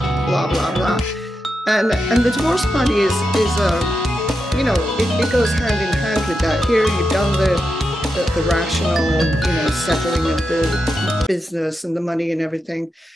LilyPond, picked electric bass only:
\new Staff \with { instrumentName = "Picked electric bass" } { \clef bass \time 4/4 \key b \mixolydian \tempo 4 = 128 cis,8 cis16 r16 cis,16 r16 b,,16 r2 r16 | b,,16 r16 b,16 r16 b,,16 r16 a,,8 r8 fis,8. dis,8. | b,,16 r16 b,16 r16 b,,16 r16 a,,8 r8 fis,8. dis,8. | cis,16 r16 cis16 r16 cis,16 r16 gis,,8 r8 e,8. cis,8. |
cis,16 r16 cis16 r16 cis,16 r16 gis,,8 r8 e,8. cis,8. | b,,16 r16 b,16 r16 b,,16 r16 dis,8 r8 b,,8. gis,8. | }